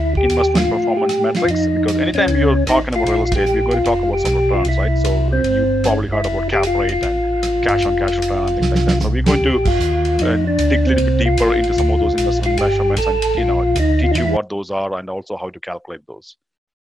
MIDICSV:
0, 0, Header, 1, 4, 480
1, 0, Start_track
1, 0, Key_signature, -1, "major"
1, 0, Tempo, 395778
1, 1802, Time_signature, 4, 2, 24, 8
1, 11406, Key_signature, -2, "major"
1, 17426, End_track
2, 0, Start_track
2, 0, Title_t, "Tonewheel organ"
2, 0, Program_c, 0, 16
2, 0, Note_on_c, 0, 64, 81
2, 160, Note_off_c, 0, 64, 0
2, 209, Note_on_c, 0, 67, 104
2, 694, Note_off_c, 0, 67, 0
2, 699, Note_on_c, 0, 65, 85
2, 1168, Note_on_c, 0, 67, 89
2, 1179, Note_off_c, 0, 65, 0
2, 1606, Note_off_c, 0, 67, 0
2, 1656, Note_on_c, 0, 65, 79
2, 1820, Note_off_c, 0, 65, 0
2, 1824, Note_on_c, 0, 63, 82
2, 2552, Note_off_c, 0, 63, 0
2, 2604, Note_on_c, 0, 61, 89
2, 3204, Note_off_c, 0, 61, 0
2, 3260, Note_on_c, 0, 63, 72
2, 3395, Note_off_c, 0, 63, 0
2, 3586, Note_on_c, 0, 65, 92
2, 3932, Note_off_c, 0, 65, 0
2, 3947, Note_on_c, 0, 65, 60
2, 4043, Note_off_c, 0, 65, 0
2, 4070, Note_on_c, 0, 67, 83
2, 4534, Note_on_c, 0, 65, 78
2, 4544, Note_off_c, 0, 67, 0
2, 4970, Note_off_c, 0, 65, 0
2, 5013, Note_on_c, 0, 67, 86
2, 5496, Note_off_c, 0, 67, 0
2, 5503, Note_on_c, 0, 65, 81
2, 5664, Note_off_c, 0, 65, 0
2, 5683, Note_on_c, 0, 64, 77
2, 6402, Note_off_c, 0, 64, 0
2, 6459, Note_on_c, 0, 60, 86
2, 7117, Note_off_c, 0, 60, 0
2, 7127, Note_on_c, 0, 61, 73
2, 7256, Note_off_c, 0, 61, 0
2, 7426, Note_on_c, 0, 64, 84
2, 7857, Note_off_c, 0, 64, 0
2, 7910, Note_on_c, 0, 67, 75
2, 8068, Note_off_c, 0, 67, 0
2, 8087, Note_on_c, 0, 65, 83
2, 8354, Note_off_c, 0, 65, 0
2, 8395, Note_on_c, 0, 65, 73
2, 10899, Note_off_c, 0, 65, 0
2, 11249, Note_on_c, 0, 67, 75
2, 11731, Note_on_c, 0, 65, 82
2, 11736, Note_off_c, 0, 67, 0
2, 12391, Note_on_c, 0, 63, 73
2, 12394, Note_off_c, 0, 65, 0
2, 12665, Note_off_c, 0, 63, 0
2, 12702, Note_on_c, 0, 62, 81
2, 13178, Note_on_c, 0, 60, 80
2, 13181, Note_off_c, 0, 62, 0
2, 13613, Note_off_c, 0, 60, 0
2, 13651, Note_on_c, 0, 65, 82
2, 15033, Note_off_c, 0, 65, 0
2, 15108, Note_on_c, 0, 65, 82
2, 15252, Note_off_c, 0, 65, 0
2, 15266, Note_on_c, 0, 67, 85
2, 15702, Note_off_c, 0, 67, 0
2, 15745, Note_on_c, 0, 69, 89
2, 16220, Note_on_c, 0, 65, 80
2, 16228, Note_off_c, 0, 69, 0
2, 16706, Note_off_c, 0, 65, 0
2, 16727, Note_on_c, 0, 63, 84
2, 16993, Note_off_c, 0, 63, 0
2, 17023, Note_on_c, 0, 65, 84
2, 17116, Note_on_c, 0, 63, 64
2, 17121, Note_off_c, 0, 65, 0
2, 17171, Note_off_c, 0, 63, 0
2, 17193, Note_on_c, 0, 64, 89
2, 17426, Note_off_c, 0, 64, 0
2, 17426, End_track
3, 0, Start_track
3, 0, Title_t, "Tonewheel organ"
3, 0, Program_c, 1, 16
3, 0, Note_on_c, 1, 38, 71
3, 326, Note_off_c, 1, 38, 0
3, 358, Note_on_c, 1, 39, 69
3, 807, Note_off_c, 1, 39, 0
3, 827, Note_on_c, 1, 45, 86
3, 1747, Note_off_c, 1, 45, 0
3, 1789, Note_on_c, 1, 41, 69
3, 2535, Note_off_c, 1, 41, 0
3, 2580, Note_on_c, 1, 41, 35
3, 2669, Note_off_c, 1, 41, 0
3, 2744, Note_on_c, 1, 37, 79
3, 3199, Note_off_c, 1, 37, 0
3, 3229, Note_on_c, 1, 33, 62
3, 3682, Note_off_c, 1, 33, 0
3, 3701, Note_on_c, 1, 34, 74
3, 4624, Note_off_c, 1, 34, 0
3, 4667, Note_on_c, 1, 29, 79
3, 5121, Note_off_c, 1, 29, 0
3, 5145, Note_on_c, 1, 35, 68
3, 5600, Note_off_c, 1, 35, 0
3, 5622, Note_on_c, 1, 36, 75
3, 6545, Note_off_c, 1, 36, 0
3, 6594, Note_on_c, 1, 31, 82
3, 7338, Note_off_c, 1, 31, 0
3, 7380, Note_on_c, 1, 31, 61
3, 7546, Note_off_c, 1, 31, 0
3, 7549, Note_on_c, 1, 29, 76
3, 8469, Note_off_c, 1, 29, 0
3, 8511, Note_on_c, 1, 33, 82
3, 9257, Note_off_c, 1, 33, 0
3, 9300, Note_on_c, 1, 31, 61
3, 9467, Note_off_c, 1, 31, 0
3, 9474, Note_on_c, 1, 29, 78
3, 10392, Note_off_c, 1, 29, 0
3, 10430, Note_on_c, 1, 36, 77
3, 11350, Note_off_c, 1, 36, 0
3, 11402, Note_on_c, 1, 38, 73
3, 11558, Note_on_c, 1, 34, 54
3, 11559, Note_off_c, 1, 38, 0
3, 11719, Note_on_c, 1, 31, 62
3, 11722, Note_off_c, 1, 34, 0
3, 11871, Note_off_c, 1, 31, 0
3, 11877, Note_on_c, 1, 39, 84
3, 12347, Note_off_c, 1, 39, 0
3, 12369, Note_on_c, 1, 41, 87
3, 12833, Note_off_c, 1, 41, 0
3, 12837, Note_on_c, 1, 38, 86
3, 13307, Note_off_c, 1, 38, 0
3, 13322, Note_on_c, 1, 36, 78
3, 13789, Note_off_c, 1, 36, 0
3, 13804, Note_on_c, 1, 33, 86
3, 14270, Note_off_c, 1, 33, 0
3, 14289, Note_on_c, 1, 38, 92
3, 14573, Note_off_c, 1, 38, 0
3, 14599, Note_on_c, 1, 38, 38
3, 14683, Note_off_c, 1, 38, 0
3, 14771, Note_on_c, 1, 34, 86
3, 15234, Note_off_c, 1, 34, 0
3, 15252, Note_on_c, 1, 31, 79
3, 15714, Note_off_c, 1, 31, 0
3, 15723, Note_on_c, 1, 33, 90
3, 16189, Note_off_c, 1, 33, 0
3, 16197, Note_on_c, 1, 34, 87
3, 16666, Note_off_c, 1, 34, 0
3, 16677, Note_on_c, 1, 38, 94
3, 17146, Note_off_c, 1, 38, 0
3, 17159, Note_on_c, 1, 40, 81
3, 17426, Note_off_c, 1, 40, 0
3, 17426, End_track
4, 0, Start_track
4, 0, Title_t, "Drums"
4, 184, Note_on_c, 9, 36, 42
4, 306, Note_off_c, 9, 36, 0
4, 359, Note_on_c, 9, 44, 51
4, 359, Note_on_c, 9, 51, 52
4, 480, Note_off_c, 9, 44, 0
4, 480, Note_off_c, 9, 51, 0
4, 669, Note_on_c, 9, 51, 60
4, 670, Note_on_c, 9, 38, 68
4, 790, Note_off_c, 9, 51, 0
4, 792, Note_off_c, 9, 38, 0
4, 1322, Note_on_c, 9, 44, 48
4, 1322, Note_on_c, 9, 51, 52
4, 1324, Note_on_c, 9, 37, 53
4, 1444, Note_off_c, 9, 44, 0
4, 1444, Note_off_c, 9, 51, 0
4, 1445, Note_off_c, 9, 37, 0
4, 1632, Note_on_c, 9, 51, 38
4, 1633, Note_on_c, 9, 38, 35
4, 1753, Note_off_c, 9, 51, 0
4, 1754, Note_off_c, 9, 38, 0
4, 1799, Note_on_c, 9, 51, 52
4, 1920, Note_off_c, 9, 51, 0
4, 2282, Note_on_c, 9, 44, 51
4, 2282, Note_on_c, 9, 51, 55
4, 2403, Note_off_c, 9, 44, 0
4, 2403, Note_off_c, 9, 51, 0
4, 2590, Note_on_c, 9, 51, 39
4, 2711, Note_off_c, 9, 51, 0
4, 2764, Note_on_c, 9, 51, 53
4, 2885, Note_off_c, 9, 51, 0
4, 3237, Note_on_c, 9, 44, 50
4, 3237, Note_on_c, 9, 51, 55
4, 3238, Note_on_c, 9, 37, 55
4, 3358, Note_off_c, 9, 44, 0
4, 3358, Note_off_c, 9, 51, 0
4, 3359, Note_off_c, 9, 37, 0
4, 3546, Note_on_c, 9, 51, 39
4, 3667, Note_off_c, 9, 51, 0
4, 3717, Note_on_c, 9, 51, 53
4, 3838, Note_off_c, 9, 51, 0
4, 4024, Note_on_c, 9, 36, 73
4, 4024, Note_on_c, 9, 51, 65
4, 4145, Note_off_c, 9, 51, 0
4, 4146, Note_off_c, 9, 36, 0
4, 4195, Note_on_c, 9, 44, 45
4, 4317, Note_off_c, 9, 44, 0
4, 4500, Note_on_c, 9, 51, 39
4, 4621, Note_off_c, 9, 51, 0
4, 4676, Note_on_c, 9, 51, 52
4, 4797, Note_off_c, 9, 51, 0
4, 5156, Note_on_c, 9, 44, 52
4, 5156, Note_on_c, 9, 51, 55
4, 5157, Note_on_c, 9, 37, 57
4, 5277, Note_off_c, 9, 44, 0
4, 5277, Note_off_c, 9, 51, 0
4, 5278, Note_off_c, 9, 37, 0
4, 5636, Note_on_c, 9, 51, 48
4, 5757, Note_off_c, 9, 51, 0
4, 6119, Note_on_c, 9, 44, 48
4, 6119, Note_on_c, 9, 51, 60
4, 6240, Note_off_c, 9, 44, 0
4, 6240, Note_off_c, 9, 51, 0
4, 6600, Note_on_c, 9, 51, 48
4, 6721, Note_off_c, 9, 51, 0
4, 7082, Note_on_c, 9, 44, 50
4, 7082, Note_on_c, 9, 51, 51
4, 7083, Note_on_c, 9, 37, 52
4, 7203, Note_off_c, 9, 44, 0
4, 7203, Note_off_c, 9, 51, 0
4, 7204, Note_off_c, 9, 37, 0
4, 7567, Note_on_c, 9, 51, 55
4, 7688, Note_off_c, 9, 51, 0
4, 8044, Note_on_c, 9, 44, 49
4, 8044, Note_on_c, 9, 51, 61
4, 8165, Note_off_c, 9, 44, 0
4, 8165, Note_off_c, 9, 51, 0
4, 8353, Note_on_c, 9, 51, 39
4, 8474, Note_off_c, 9, 51, 0
4, 8522, Note_on_c, 9, 51, 53
4, 8643, Note_off_c, 9, 51, 0
4, 9009, Note_on_c, 9, 44, 48
4, 9009, Note_on_c, 9, 51, 58
4, 9010, Note_on_c, 9, 37, 54
4, 9130, Note_off_c, 9, 44, 0
4, 9130, Note_off_c, 9, 51, 0
4, 9132, Note_off_c, 9, 37, 0
4, 9320, Note_on_c, 9, 51, 39
4, 9441, Note_off_c, 9, 51, 0
4, 9487, Note_on_c, 9, 51, 52
4, 9609, Note_off_c, 9, 51, 0
4, 9797, Note_on_c, 9, 51, 42
4, 9918, Note_off_c, 9, 51, 0
4, 9971, Note_on_c, 9, 44, 52
4, 9971, Note_on_c, 9, 51, 64
4, 10092, Note_off_c, 9, 44, 0
4, 10092, Note_off_c, 9, 51, 0
4, 10278, Note_on_c, 9, 51, 40
4, 10399, Note_off_c, 9, 51, 0
4, 10450, Note_on_c, 9, 38, 41
4, 10572, Note_off_c, 9, 38, 0
4, 10614, Note_on_c, 9, 38, 42
4, 10735, Note_off_c, 9, 38, 0
4, 10767, Note_on_c, 9, 38, 58
4, 10888, Note_off_c, 9, 38, 0
4, 10925, Note_on_c, 9, 44, 51
4, 10926, Note_on_c, 9, 47, 53
4, 11046, Note_off_c, 9, 44, 0
4, 11047, Note_off_c, 9, 47, 0
4, 11233, Note_on_c, 9, 51, 61
4, 11235, Note_on_c, 9, 38, 68
4, 11355, Note_off_c, 9, 51, 0
4, 11356, Note_off_c, 9, 38, 0
4, 11709, Note_on_c, 9, 49, 75
4, 11710, Note_on_c, 9, 36, 86
4, 11830, Note_off_c, 9, 49, 0
4, 11831, Note_off_c, 9, 36, 0
4, 11883, Note_on_c, 9, 44, 54
4, 12004, Note_off_c, 9, 44, 0
4, 12187, Note_on_c, 9, 51, 44
4, 12308, Note_off_c, 9, 51, 0
4, 12355, Note_on_c, 9, 51, 59
4, 12476, Note_off_c, 9, 51, 0
4, 12838, Note_on_c, 9, 44, 54
4, 12838, Note_on_c, 9, 51, 65
4, 12959, Note_off_c, 9, 44, 0
4, 12959, Note_off_c, 9, 51, 0
4, 13317, Note_on_c, 9, 51, 59
4, 13439, Note_off_c, 9, 51, 0
4, 13795, Note_on_c, 9, 44, 56
4, 13795, Note_on_c, 9, 51, 72
4, 13917, Note_off_c, 9, 44, 0
4, 13917, Note_off_c, 9, 51, 0
4, 14113, Note_on_c, 9, 51, 43
4, 14234, Note_off_c, 9, 51, 0
4, 14287, Note_on_c, 9, 51, 59
4, 14409, Note_off_c, 9, 51, 0
4, 14769, Note_on_c, 9, 44, 52
4, 14769, Note_on_c, 9, 51, 70
4, 14890, Note_off_c, 9, 44, 0
4, 14890, Note_off_c, 9, 51, 0
4, 15078, Note_on_c, 9, 51, 46
4, 15199, Note_off_c, 9, 51, 0
4, 15251, Note_on_c, 9, 51, 63
4, 15372, Note_off_c, 9, 51, 0
4, 15724, Note_on_c, 9, 44, 58
4, 15724, Note_on_c, 9, 51, 67
4, 15846, Note_off_c, 9, 44, 0
4, 15846, Note_off_c, 9, 51, 0
4, 16035, Note_on_c, 9, 51, 69
4, 16156, Note_off_c, 9, 51, 0
4, 16683, Note_on_c, 9, 44, 55
4, 16683, Note_on_c, 9, 51, 65
4, 16805, Note_off_c, 9, 44, 0
4, 16805, Note_off_c, 9, 51, 0
4, 17163, Note_on_c, 9, 51, 65
4, 17284, Note_off_c, 9, 51, 0
4, 17426, End_track
0, 0, End_of_file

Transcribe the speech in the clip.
investment performance metrics because anytime you're talking about real estate, we're going to talk about some returns, right? So you probably heard about cap rate and cash on cash return and things like that. So we're going to uh, dig a little bit deeper into some of those investment measurements and you know teach you what those are and also how to calculate those.